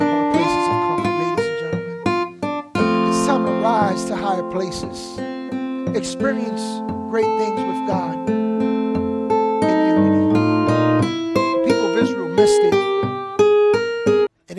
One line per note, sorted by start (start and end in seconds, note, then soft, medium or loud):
0.00 0.28 F3 medium
0.00 0.96 D4 medium
0.00 0.33 A#4 medium
0.34 1.03 F4 medium
0.70 1.32 A#2 medium
0.98 1.05 E4 medium
1.04 1.37 F4 medium
1.37 2.05 A#4 medium
1.72 2.35 F3 medium
2.06 2.22 F4 medium
2.42 2.58 D4 medium
2.75 3.39 F2 medium
2.75 3.81 F3 soft
2.75 6.19 A3 soft
2.75 6.19 F4 medium
2.80 3.46 C4 soft
3.46 5.17 C4 soft
3.81 4.42 F3 medium
4.83 5.45 F2 medium
5.18 5.51 C4 soft
5.52 7.56 C4 soft
5.87 6.48 F3 medium
6.20 8.25 A3 soft
6.89 7.50 F2 medium
7.22 9.28 A4 soft
7.57 8.60 C4 soft
7.92 8.53 F3 medium
8.27 11.00 A3 soft
8.60 9.61 C4 soft
8.95 9.56 F2 medium
9.30 10.32 A4 soft
9.62 10.65 D#4 medium
9.96 10.30 G2 medium
10.30 10.65 A2 medium
10.35 11.01 F4 medium
10.66 11.00 A#2 medium
10.66 11.01 D#4 medium
10.99 11.61 C3 medium
10.99 12.03 E4 medium
11.36 11.52 C5 medium
11.69 13.05 A#4 loud
12.01 12.63 C4 medium
12.38 12.71 G#4 medium
12.72 13.39 G4 medium
13.03 13.65 C3 medium
13.39 13.73 G#4 medium
13.73 14.27 A#4 medium
14.06 14.27 C4 medium
14.06 14.23 G#4 medium